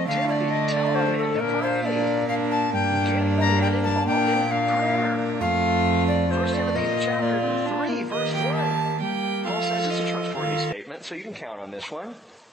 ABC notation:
X:1
M:3/4
L:1/8
Q:1/4=134
K:Bb
V:1 name="Recorder"
f d e d c A | B c d2 f a | g3 b g a | g2 f3 z |
f3 d c d | e2 d2 z2 | G4 G2 | A4 A2 |]
V:2 name="Violin"
D6 | D2 D2 D2 | D6 | D2 D4 |
F4 F2 | F2 F3 z | e g a2 g2 | f2 e2 f2 |]
V:3 name="Viola"
A,6 | B,2 B,2 B,2 | B,6 | B,2 B,4 |
A,4 A,2 | B,2 B, C D B, | B,4 B,2 | F4 F2 |]
V:4 name="Cello" clef=bass
D,6 | B,,6 | G,,6 | B,,6 |
F,,6 | B,,4- B,, z | E,4 G,2 | F,4 E,2 |]